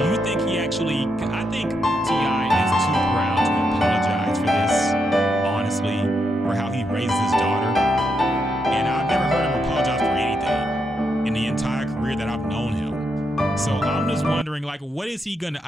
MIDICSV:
0, 0, Header, 1, 2, 480
1, 0, Start_track
1, 0, Key_signature, 1, "major"
1, 0, Tempo, 427046
1, 1369, Time_signature, 3, 2, 24, 8
1, 1839, Tempo, 436999
1, 6159, Tempo, 441826
1, 10479, Tempo, 480769
1, 14319, Tempo, 431965
1, 15455, End_track
2, 0, Start_track
2, 0, Title_t, "Grand piano"
2, 0, Program_c, 0, 0
2, 0, Note_on_c, 0, 33, 68
2, 0, Note_on_c, 0, 69, 75
2, 0, Note_on_c, 0, 72, 96
2, 113, Control_c, 0, 64, 127
2, 389, Note_off_c, 0, 33, 0
2, 392, Note_on_c, 0, 60, 53
2, 405, Note_on_c, 0, 64, 56
2, 844, Note_off_c, 0, 60, 0
2, 850, Note_off_c, 0, 64, 0
2, 879, Note_on_c, 0, 57, 48
2, 893, Note_on_c, 0, 60, 47
2, 894, Note_on_c, 0, 64, 53
2, 1317, Note_off_c, 0, 57, 0
2, 1325, Note_off_c, 0, 60, 0
2, 1325, Note_off_c, 0, 64, 0
2, 1358, Note_on_c, 0, 33, 69
2, 1387, Control_c, 0, 64, 0
2, 1560, Control_c, 0, 64, 127
2, 1797, Note_off_c, 0, 69, 0
2, 1819, Note_off_c, 0, 33, 0
2, 1833, Note_off_c, 0, 72, 0
2, 1836, Note_on_c, 0, 60, 55
2, 1837, Note_on_c, 0, 64, 56
2, 2055, Note_on_c, 0, 84, 111
2, 2068, Note_on_c, 0, 81, 90
2, 2279, Note_off_c, 0, 60, 0
2, 2280, Note_off_c, 0, 64, 0
2, 2301, Note_off_c, 0, 81, 0
2, 2313, Note_off_c, 0, 84, 0
2, 2313, Note_on_c, 0, 83, 107
2, 2330, Note_on_c, 0, 57, 50
2, 2332, Note_on_c, 0, 79, 87
2, 2335, Note_on_c, 0, 64, 56
2, 2338, Note_on_c, 0, 60, 57
2, 2765, Note_off_c, 0, 57, 0
2, 2768, Note_off_c, 0, 64, 0
2, 2769, Note_off_c, 0, 60, 0
2, 2777, Note_off_c, 0, 79, 0
2, 2791, Note_on_c, 0, 81, 127
2, 2801, Note_off_c, 0, 83, 0
2, 2809, Note_on_c, 0, 78, 93
2, 2811, Note_on_c, 0, 42, 77
2, 2826, Control_c, 0, 64, 0
2, 2996, Control_c, 0, 64, 127
2, 3027, Note_off_c, 0, 78, 0
2, 3031, Note_on_c, 0, 84, 123
2, 3035, Note_off_c, 0, 81, 0
2, 3053, Note_on_c, 0, 81, 85
2, 3265, Note_on_c, 0, 83, 109
2, 3269, Note_off_c, 0, 42, 0
2, 3270, Note_off_c, 0, 81, 0
2, 3275, Note_off_c, 0, 84, 0
2, 3277, Note_on_c, 0, 79, 91
2, 3282, Note_on_c, 0, 60, 58
2, 3290, Note_on_c, 0, 62, 62
2, 3723, Note_off_c, 0, 60, 0
2, 3727, Note_off_c, 0, 62, 0
2, 3730, Note_off_c, 0, 79, 0
2, 3744, Note_on_c, 0, 81, 111
2, 3758, Note_off_c, 0, 83, 0
2, 3758, Note_on_c, 0, 57, 53
2, 3758, Note_on_c, 0, 78, 78
2, 3768, Note_on_c, 0, 60, 55
2, 3771, Note_on_c, 0, 62, 58
2, 4197, Note_off_c, 0, 57, 0
2, 4201, Note_off_c, 0, 60, 0
2, 4203, Note_off_c, 0, 62, 0
2, 4207, Note_off_c, 0, 78, 0
2, 4226, Note_on_c, 0, 78, 113
2, 4233, Note_off_c, 0, 81, 0
2, 4237, Note_on_c, 0, 74, 86
2, 4240, Note_on_c, 0, 42, 70
2, 4265, Control_c, 0, 64, 0
2, 4453, Control_c, 0, 64, 127
2, 4709, Note_off_c, 0, 42, 0
2, 4727, Note_on_c, 0, 60, 61
2, 4727, Note_on_c, 0, 62, 65
2, 4922, Note_off_c, 0, 74, 0
2, 4953, Note_on_c, 0, 79, 123
2, 4961, Note_off_c, 0, 78, 0
2, 4963, Note_on_c, 0, 76, 86
2, 5170, Note_off_c, 0, 60, 0
2, 5170, Note_off_c, 0, 62, 0
2, 5189, Note_on_c, 0, 78, 95
2, 5193, Note_off_c, 0, 76, 0
2, 5205, Note_on_c, 0, 74, 85
2, 5206, Note_off_c, 0, 79, 0
2, 5206, Note_on_c, 0, 57, 58
2, 5209, Note_on_c, 0, 60, 50
2, 5211, Note_on_c, 0, 62, 62
2, 5642, Note_off_c, 0, 57, 0
2, 5644, Note_off_c, 0, 60, 0
2, 5645, Note_off_c, 0, 62, 0
2, 5648, Note_off_c, 0, 74, 0
2, 5665, Note_on_c, 0, 74, 105
2, 5673, Note_on_c, 0, 71, 76
2, 5674, Note_on_c, 0, 43, 77
2, 5678, Note_off_c, 0, 78, 0
2, 5708, Control_c, 0, 64, 0
2, 5911, Control_c, 0, 64, 127
2, 6137, Note_off_c, 0, 43, 0
2, 6154, Note_on_c, 0, 62, 58
2, 6157, Note_on_c, 0, 59, 56
2, 6601, Note_off_c, 0, 62, 0
2, 6602, Note_off_c, 0, 59, 0
2, 6651, Note_on_c, 0, 55, 53
2, 6654, Note_on_c, 0, 59, 47
2, 6656, Note_on_c, 0, 62, 56
2, 7084, Note_off_c, 0, 55, 0
2, 7085, Note_off_c, 0, 59, 0
2, 7086, Note_off_c, 0, 62, 0
2, 7115, Note_on_c, 0, 43, 70
2, 7143, Control_c, 0, 64, 0
2, 7328, Control_c, 0, 64, 127
2, 7546, Note_off_c, 0, 71, 0
2, 7579, Note_off_c, 0, 43, 0
2, 7586, Note_off_c, 0, 74, 0
2, 7596, Note_on_c, 0, 62, 61
2, 7600, Note_on_c, 0, 59, 57
2, 7811, Note_on_c, 0, 83, 108
2, 7827, Note_on_c, 0, 79, 85
2, 8043, Note_off_c, 0, 62, 0
2, 8045, Note_off_c, 0, 59, 0
2, 8062, Note_off_c, 0, 79, 0
2, 8066, Note_on_c, 0, 81, 109
2, 8072, Note_off_c, 0, 83, 0
2, 8076, Note_on_c, 0, 78, 79
2, 8079, Note_on_c, 0, 55, 50
2, 8081, Note_on_c, 0, 59, 50
2, 8086, Note_on_c, 0, 62, 58
2, 8511, Note_off_c, 0, 55, 0
2, 8512, Note_off_c, 0, 59, 0
2, 8514, Note_off_c, 0, 62, 0
2, 8519, Note_off_c, 0, 78, 0
2, 8532, Note_on_c, 0, 79, 119
2, 8540, Note_on_c, 0, 76, 82
2, 8541, Note_on_c, 0, 36, 71
2, 8548, Note_off_c, 0, 81, 0
2, 8577, Control_c, 0, 64, 0
2, 8763, Note_off_c, 0, 76, 0
2, 8773, Note_off_c, 0, 79, 0
2, 8774, Control_c, 0, 64, 127
2, 8775, Note_on_c, 0, 83, 103
2, 8789, Note_on_c, 0, 79, 87
2, 9003, Note_off_c, 0, 36, 0
2, 9005, Note_on_c, 0, 81, 98
2, 9010, Note_off_c, 0, 79, 0
2, 9017, Note_on_c, 0, 78, 79
2, 9019, Note_off_c, 0, 83, 0
2, 9019, Note_on_c, 0, 64, 60
2, 9022, Note_on_c, 0, 60, 53
2, 9469, Note_off_c, 0, 64, 0
2, 9470, Note_off_c, 0, 60, 0
2, 9476, Note_off_c, 0, 78, 0
2, 9501, Note_on_c, 0, 79, 100
2, 9505, Note_off_c, 0, 81, 0
2, 9509, Note_on_c, 0, 55, 47
2, 9514, Note_on_c, 0, 76, 67
2, 9517, Note_on_c, 0, 60, 50
2, 9524, Note_on_c, 0, 64, 52
2, 9948, Note_off_c, 0, 55, 0
2, 9952, Note_off_c, 0, 60, 0
2, 9956, Note_off_c, 0, 64, 0
2, 9961, Note_off_c, 0, 76, 0
2, 9986, Note_on_c, 0, 78, 105
2, 9988, Note_off_c, 0, 79, 0
2, 10001, Note_on_c, 0, 74, 80
2, 10003, Note_on_c, 0, 36, 64
2, 10015, Control_c, 0, 64, 0
2, 10188, Control_c, 0, 64, 127
2, 10219, Note_off_c, 0, 74, 0
2, 10224, Note_on_c, 0, 76, 93
2, 10229, Note_off_c, 0, 78, 0
2, 10235, Note_on_c, 0, 72, 71
2, 10468, Note_off_c, 0, 36, 0
2, 10472, Note_on_c, 0, 60, 49
2, 10482, Note_on_c, 0, 64, 54
2, 10678, Note_off_c, 0, 72, 0
2, 10695, Note_on_c, 0, 78, 88
2, 10699, Note_on_c, 0, 74, 69
2, 10705, Note_off_c, 0, 76, 0
2, 10903, Note_off_c, 0, 60, 0
2, 10908, Note_off_c, 0, 64, 0
2, 10924, Note_off_c, 0, 74, 0
2, 10929, Note_on_c, 0, 79, 92
2, 10939, Note_off_c, 0, 78, 0
2, 10941, Note_on_c, 0, 55, 46
2, 10944, Note_on_c, 0, 76, 64
2, 10947, Note_on_c, 0, 60, 41
2, 10952, Note_on_c, 0, 64, 54
2, 11380, Note_off_c, 0, 55, 0
2, 11383, Note_off_c, 0, 60, 0
2, 11386, Note_off_c, 0, 64, 0
2, 11388, Note_off_c, 0, 76, 0
2, 11397, Note_on_c, 0, 78, 91
2, 11412, Note_on_c, 0, 74, 70
2, 11414, Note_off_c, 0, 79, 0
2, 11414, Note_on_c, 0, 38, 58
2, 11442, Control_c, 0, 64, 0
2, 11627, Control_c, 0, 64, 127
2, 11891, Note_off_c, 0, 38, 0
2, 11906, Note_on_c, 0, 57, 51
2, 11913, Note_on_c, 0, 62, 51
2, 12371, Note_off_c, 0, 57, 0
2, 12374, Note_off_c, 0, 62, 0
2, 12422, Note_on_c, 0, 50, 41
2, 12426, Note_on_c, 0, 62, 46
2, 12428, Note_on_c, 0, 57, 42
2, 12861, Note_off_c, 0, 50, 0
2, 12863, Note_off_c, 0, 62, 0
2, 12864, Note_off_c, 0, 57, 0
2, 12896, Note_on_c, 0, 38, 59
2, 12917, Control_c, 0, 64, 0
2, 13091, Control_c, 0, 64, 127
2, 13351, Note_off_c, 0, 38, 0
2, 13364, Note_on_c, 0, 57, 45
2, 13364, Note_on_c, 0, 62, 54
2, 13808, Note_off_c, 0, 57, 0
2, 13808, Note_off_c, 0, 62, 0
2, 13848, Note_on_c, 0, 50, 42
2, 13851, Note_on_c, 0, 57, 45
2, 13852, Note_on_c, 0, 62, 53
2, 14046, Note_off_c, 0, 74, 0
2, 14078, Note_off_c, 0, 78, 0
2, 14277, Note_off_c, 0, 50, 0
2, 14279, Note_off_c, 0, 57, 0
2, 14279, Note_off_c, 0, 62, 0
2, 14307, Note_on_c, 0, 86, 94
2, 14321, Note_on_c, 0, 31, 55
2, 14321, Note_on_c, 0, 74, 68
2, 14323, Note_on_c, 0, 83, 71
2, 14324, Note_on_c, 0, 43, 58
2, 14336, Control_c, 0, 64, 0
2, 14503, Control_c, 0, 64, 127
2, 14764, Note_off_c, 0, 74, 0
2, 14765, Note_off_c, 0, 83, 0
2, 14783, Note_off_c, 0, 31, 0
2, 14785, Note_off_c, 0, 43, 0
2, 14790, Note_off_c, 0, 86, 0
2, 14794, Note_on_c, 0, 88, 98
2, 14801, Note_on_c, 0, 50, 43
2, 14805, Note_on_c, 0, 76, 69
2, 14812, Note_on_c, 0, 59, 47
2, 14817, Note_on_c, 0, 62, 47
2, 15237, Note_off_c, 0, 50, 0
2, 15242, Note_off_c, 0, 59, 0
2, 15245, Note_off_c, 0, 62, 0
2, 15250, Note_off_c, 0, 76, 0
2, 15270, Note_on_c, 0, 86, 86
2, 15277, Note_off_c, 0, 88, 0
2, 15279, Note_on_c, 0, 74, 65
2, 15284, Note_on_c, 0, 83, 61
2, 15286, Note_on_c, 0, 50, 41
2, 15290, Note_on_c, 0, 59, 46
2, 15293, Note_on_c, 0, 62, 49
2, 15455, Note_off_c, 0, 50, 0
2, 15455, Note_off_c, 0, 59, 0
2, 15455, Note_off_c, 0, 62, 0
2, 15455, Note_off_c, 0, 74, 0
2, 15455, Note_off_c, 0, 83, 0
2, 15455, Note_off_c, 0, 86, 0
2, 15455, End_track
0, 0, End_of_file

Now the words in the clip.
You think he actually? I think T.I. is too proud to apologize for this. Honestly, for how he raised his daughter, and I've mm-hmm. never heard him apologize for anything in the entire career that I've known him. So mm-hmm. I'm just wondering, like, what is he gonna?